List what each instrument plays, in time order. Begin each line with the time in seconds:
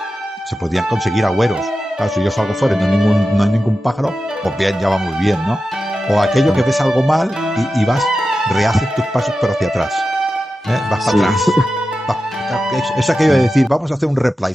Already playing: pipa G4, erhu G5, dizi G5
0.75 pipa A4, dizi A5, erhu A5
0.95 erhu G5, dizi G5
1.15 erhu G5
1.56 pipa E4, erhu E5, dizi E5
1.81 pipa D4
1.97 pipa D4, dizi D5, erhu D5
2.31 pipa E4
2.37 guzheng D3, pipa D4, erhu D5, dizi D5
2.58 guzheng A3
2.80 guzheng D4
3.00 guzheng E4
3.21 guzheng A4
4.06 pipa E4, erhu E5, dizi E5
4.28 pipa D4, dizi D5, erhu D5
4.34 pipa D4, dizi B4
4.40 dizi D5
4.45 pipa D4
4.49 pipa D4, erhu E5, dizi E5
4.60 pipa D4
4.66 pipa D4
4.73 pipa D4
4.82 pipa D4
4.91 pipa G4, dizi G5, erhu G5
5.12 pipa G4, erhu G5, dizi G5
5.32 pipa A4, dizi A5, erhu A5
5.71 guzheng G3, pipa G4, erhu G5, dizi G5
5.81 pipa G4
5.90 pipa G4, erhu E5
5.94 pipa G4, dizi E5
6.04 pipa G4
6.09 pipa G4, dizi D5
6.14 pipa G4, erhu D5
6.24 pipa G4
6.31 pipa G4
6.37 pipa G4
6.48 pipa E4
6.54 pipa D4, erhu D5, dizi D5
7.29 guzheng E3, pipa G4
7.34 pipa E4, erhu E5, dizi E5
7.55 erhu G5, dizi G5
7.96 pipa B4, erhu B5, dizi B5
8.15 pipa A4, erhu A5, dizi A5
8.25 pipa A4
8.33 pipa A4
8.39 pipa A4
8.48 pipa A4
8.54 pipa A4, erhu G5, dizi G5
8.61 pipa A4
8.70 pipa A4
8.76 pipa A4, erhu E5, dizi E5
8.84 pipa A4
8.90 pipa A4
8.96 pipa A4
9.04 pipa A4
9.18 pipa D4, dizi D5, erhu D5
9.60 erhu E5, dizi E5
9.80 pipa G4, erhu G5, dizi G5
9.91 pipa G4
9.98 pipa G4
10.06 pipa G4
10.13 pipa G4
10.20 pipa G4
10.28 pipa G4
10.36 pipa G4
10.64 guzheng A2, pipa A4, erhu A5
10.69 dizi A5
10.74 dizi G5
10.82 dizi A5
11.08 pipa B4, erhu B5, dizi B5
11.17 pipa B4
11.24 pipa B4
11.31 pipa B4
11.40 pipa B4
11.46 pipa B4
11.54 pipa B4
11.61 pipa B4
11.67 pipa B4
11.72 dizi B5
11.77 pipa B4
11.86 dizi B5
11.91 pipa A4, erhu A5, dizi A5
12.31 guzheng G3, pipa G4, erhu G5, dizi G5
12.53 erhu B5, dizi B5
12.73 dizi A5, erhu A5
12.82 dizi B5
12.90 dizi A5
13.14 pipa G4, erhu G5, dizi G5